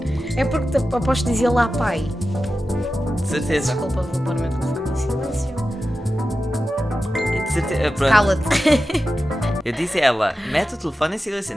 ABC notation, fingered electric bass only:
X:1
M:4/4
L:1/8
Q:"Swing 16ths" 1/4=125
K:Ddor
V:1 name="Fingered electric bass" clef=bass
D,, A,,, D,, A,,, D,, A,,, D,, A,,, | G,,, G,, G,,, G,, G,,, G,, G,,, C, | C,, C, C,, C, C,, C, C,, A,, | A,,, A,, A,,, A,, A,,, A,, A,,, D,, |
D,, A,,, D,, A,,, D,, A,,, D,, A,,, |]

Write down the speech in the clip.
É porque aposto dizer lá pai. De certeza. Desculpa, vou pôr o meu telefone em silêncio. De certeza. Pronto. Cala-te. Eu disse a ela, mete o telefone em silêncio.